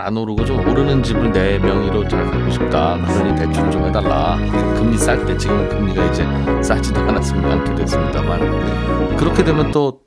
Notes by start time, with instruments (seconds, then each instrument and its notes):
0.38 fingered electric bass F#1, tonewheel organ F#3 C#4 D#4 A#4
0.66 fingered electric bass G#1, upright piano C#4 D#4 F#4 A#4
0.76 upright piano C#4 D#4 F#4 A#4
0.86 fingered electric bass F1
1.14 upright piano C#4 D#4 F#4 C#5
1.25 upright piano C#4 D#4 F#4 A#4
1.35 fingered electric bass F#1, tonewheel organ F#3 C#4 E4 G#4
1.41 tonewheel organ A#4
1.63 upright piano C#4 E4 F#4 A#4
1.74 upright piano C#4 E4 F#4 A#4
1.83 fingered electric bass E1, tonewheel organ C#5 F#5
2.11 fingered electric bass A#1, upright piano C#4 E4 F#4 G#4, tonewheel organ G#4 C#5
2.32 fingered electric bass B1, upright piano B2, tonewheel organ B3 D#4 F#4 A4
2.38 tonewheel organ A#4
2.60 fingered electric bass A#1, upright piano B3 D#4 F#4 A#4
2.71 upright piano B3 D#4 F#4 A#4
2.81 fingered electric bass F2
3.08 upright piano B3 D#4 F#4 C#5 A#5
3.19 upright piano B3 D#4 F#4 C#5 G#5
3.29 fingered electric bass D#2, upright piano D#3 G5, tonewheel organ G3 C#4 D#4 B4
3.57 upright piano C#4 D#4 G4 B4 F5
3.67 upright piano C#4 D#4 G4 A#4
3.77 fingered electric bass C#2, tonewheel organ C#5 G5, upright piano G5
4.05 fingered electric bass G1, upright piano C#4 D#4 G4 C#5 D#5, tonewheel organ A#4 D#5
4.25 fingered electric bass G#1, upright piano G#2, tonewheel organ G#3 D#4 F#4 B4
4.53 fingered electric bass A#1, upright piano D#4 F#4 G#4 B4
4.63 upright piano D#4 F#4 G#4 B4
4.75 fingered electric bass G#1
5.01 upright piano D#4 F#4 G#4 A#4
5.11 upright piano D#4 F#4 G#4 A#4
5.23 fingered electric bass F#1
5.48 upright piano D#4 F#4 G#4 C#5
5.59 upright piano D#4 F#4 G#4 A#4
5.71 fingered electric bass F1, tonewheel organ G#4 C#5
5.98 fingered electric bass C2, upright piano D#4 F#4 G#4 B4, tonewheel organ A#4 D#5
6.19 fingered electric bass C#2, upright piano C#3, tonewheel organ G#3 C#4 F#4 B4
6.47 fingered electric bass A#1, upright piano C#4 F#4 G#4 B4
6.57 upright piano C#4 F#4 G#4 C#5
6.69 fingered electric bass B1
6.95 upright piano C#4 F#4 G#4 B4
7.06 upright piano C#4 F#4 G#4 B4
7.16 fingered electric bass C#2, upright piano C#3, tonewheel organ G#3 C#4 F4 B4
7.44 upright piano C#4 F4 G#4 B4
7.54 upright piano C#4 F4 G#4 B4
7.65 fingered electric bass A#1
7.86 tonewheel organ D5
7.92 fingered electric bass F1, upright piano C#4 F4 G#4 C#5, tonewheel organ D#5
8.12 fingered electric bass F#1, tonewheel organ D#3 G#3 A#3 A#4 C#5, string section D#5 F#5 A#5 C#6
8.41 fingered electric bass G#1, upright piano C#4 D#4 F#4 A#4, tonewheel organ A#4 C#5
8.51 upright piano C#4 D#4 F#4 C#5
8.62 fingered electric bass A#1
8.89 upright piano C#4 D#4 F#4 C#5, tonewheel organ A#4
9.00 upright piano C#4 D#4 F#4 A#4
9.09 fingered electric bass F#1, tonewheel organ E3 G#3 A#3 C#4 E4 G#4, string section E5
9.38 upright piano C#4 E4 F#4 A#4
9.48 upright piano C#4 E4 F#4 G#4
9.59 fingered electric bass A1